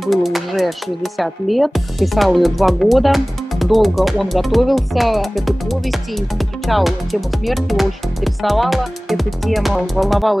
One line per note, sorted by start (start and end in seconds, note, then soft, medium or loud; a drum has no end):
0.02 0.05 C4 medium
0.02 closed hi-hat soft
0.12 0.17 F3 medium
0.12 closed hi-hat medium
0.26 closed hi-hat soft
0.36 kick loud
0.36 clap medium
0.36 closed hi-hat medium
0.49 0.51 F3 medium
0.59 closed hi-hat medium
0.72 closed hi-hat soft
0.82 0.90 G#3 medium
0.82 kick loud
0.82 closed hi-hat medium
1.05 1.10 G#3 medium
1.05 kick medium
1.05 closed hi-hat medium
1.18 1.24 F3 medium
1.75 1.78 F3 medium
1.75 kick loud
1.75 closed hi-hat medium
1.75 crash loud
1.88 1.96 F1 loud
1.88 closed hi-hat soft
1.98 2.09 F2 medium
1.98 closed hi-hat medium
2.12 2.20 G#1 medium
2.12 2.17 G#3 medium
2.12 closed hi-hat soft
2.22 kick loud
2.22 clap loud
2.22 closed hi-hat medium
2.35 2.37 C4 medium
2.45 2.55 F1 medium
2.45 2.50 F3 medium
2.45 closed hi-hat medium
2.58 2.66 F1 loud
2.58 closed hi-hat soft
2.68 kick loud
2.68 closed hi-hat medium
2.81 2.84 F3 medium
2.92 3.02 G#1 medium
2.92 closed hi-hat medium
3.05 3.13 F2 loud
3.15 3.22 G#3 medium
3.15 kick loud
3.15 clap medium
3.15 closed hi-hat medium
3.28 3.36 F1 loud
3.28 closed hi-hat soft
3.38 3.41 C4 medium
3.38 closed hi-hat medium
3.51 3.59 G#1 medium
3.51 3.55 F3 medium
3.51 closed hi-hat soft
3.61 kick loud
3.61 closed hi-hat medium
3.74 3.82 F1 loud
3.74 closed hi-hat soft
3.84 3.95 F2 medium
3.84 3.87 F3 medium
3.84 closed hi-hat medium
3.98 4.06 G#1 medium
3.98 closed hi-hat soft
4.08 kick loud
4.08 clap loud
4.08 closed hi-hat medium
4.21 4.27 G#3 medium
4.31 4.41 F1 medium
4.31 closed hi-hat loud
4.44 4.52 F1 loud
4.44 4.46 C4 medium
4.44 closed hi-hat soft
4.54 4.59 F3 medium
4.54 kick loud
4.54 closed hi-hat medium
4.78 4.88 G#1 loud
4.78 kick medium
4.78 closed hi-hat loud
4.90 4.99 F2 loud
4.90 4.93 F3 medium
5.01 kick loud
5.01 clap medium
5.01 closed hi-hat medium
5.14 5.22 F1 medium
5.14 closed hi-hat soft
5.24 5.32 G#3 medium
5.24 closed hi-hat medium
5.37 5.45 G#1 medium
5.37 closed hi-hat soft
5.47 5.50 C4 medium
5.47 kick loud
5.47 closed hi-hat medium
5.60 5.68 F1 loud
5.60 5.64 F3 medium
5.60 closed hi-hat soft
5.71 5.81 F2 medium
5.71 closed hi-hat medium
5.84 5.92 G#1 medium
5.84 closed hi-hat soft
5.94 5.97 F3 medium
5.94 kick loud
5.94 clap loud
5.94 closed hi-hat soft
6.17 6.27 F1 medium
6.17 closed hi-hat loud
6.30 6.38 F1 loud
6.30 6.36 G#3 medium
6.30 closed hi-hat soft
6.40 kick loud
6.40 closed hi-hat medium
6.53 6.56 C4 medium
6.63 6.74 G#1 medium
6.63 6.69 F3 medium
6.63 closed hi-hat loud
6.77 6.85 F2 loud
6.87 kick loud
6.87 clap medium
6.87 closed hi-hat medium
7.00 7.08 F1 medium
7.00 7.02 F3 medium
7.00 closed hi-hat soft
7.10 closed hi-hat loud
7.23 7.31 G#1 medium
7.23 closed hi-hat soft
7.33 7.41 G#3 medium
7.33 kick loud
7.33 closed hi-hat medium
7.47 7.54 F1 loud
7.47 closed hi-hat soft
7.57 7.67 F2 medium
7.57 7.60 C4 medium
7.57 closed hi-hat loud
7.70 7.78 G#1 medium
7.70 7.74 F3 medium
7.70 closed hi-hat soft
7.80 kick loud
7.80 clap medium
7.80 closed hi-hat soft
8.03 8.13 F1 medium
8.03 8.06 F3 medium
8.03 closed hi-hat loud
8.16 8.24 F1 loud
8.16 closed hi-hat soft
8.26 kick loud
8.26 closed hi-hat medium
8.39 8.45 G#3 medium
8.50 8.60 G#1 loud
8.50 kick medium
8.50 closed hi-hat loud
8.63 8.69 F3 loud
8.73 kick loud
8.73 clap medium
8.73 closed hi-hat medium
8.86 8.90 F4 medium
8.86 closed hi-hat soft
8.96 closed hi-hat medium
9.09 9.13 F3 loud
9.09 closed hi-hat soft
9.19 kick loud
9.19 closed hi-hat medium
9.33 9.40 F1 loud
9.33 closed hi-hat soft
9.43 9.53 F2 medium
9.43 9.50 G#3 medium
9.43 closed hi-hat medium
9.56 9.64 G#1 medium
9.56 closed hi-hat soft
9.66 9.71 F3 medium
9.66 kick loud
9.66 clap medium
9.66 closed hi-hat soft
9.79 9.83 F3 medium
9.89 9.99 F1 medium
9.89 closed hi-hat medium
10.02 10.10 F1 loud
10.02 closed hi-hat soft
10.12 10.15 F3 medium
10.12 kick loud
10.12 closed hi-hat medium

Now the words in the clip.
было уже 60 лет, писал ее два года. Долго он готовился к этой повести, изучал тему смерти, его очень интересовала эта тема, волновала